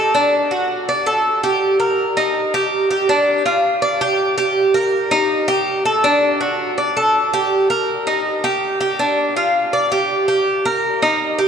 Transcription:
cuban tres
Already playing: A4
0.15 D4
0.51 F#4
0.89 D5
1.06 A4
1.44 G4
1.80 A#4
2.17 D#4
2.54 G4
2.91 G4
3.09 D4
3.46 F4
3.82 D5
4.01 G4
4.38 G4
4.74 A#4
5.11 D#4
5.48 G4
5.85 A4
6.04 D4
6.41 F#4
6.78 D5
6.97 A4
7.33 G4
7.70 A#4
8.07 D#4
8.44 G4
8.80 G4
8.99 D4
9.37 F4
9.73 D5
9.92 G4
10.28 G4
10.65 A#4
11.02 D#4
11.39 G4

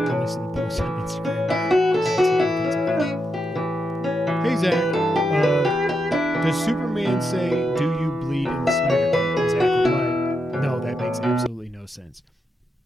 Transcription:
steel-string acoustic guitar
Already playing: E3
0.10 A2
0.56 C#4
0.78 E3
1.25 C#4
1.48 E3 E4
1.71 F#4
1.93 C#4 A4
2.05 E4
2.17 E3 F#4
2.39 E4
2.64 C#4
2.87 A2
3.34 G4
3.55 E3
4.04 C#4
4.27 E3
4.71 G4 B4
4.93 G2 A4
5.16 G4
5.40 F#2 B4
5.64 E2 G4
5.89 G4
6.11 D4 E4
6.35 E3
7.05 B2 E4
7.51 B4
7.75 E3
8.45 E2
8.67 E5
8.90 G#4 C#5
9.13 E3 B4
9.37 G#4
9.60 F#4
9.84 B2 E4
10.53 G#2
10.99 A2
11.23 B2

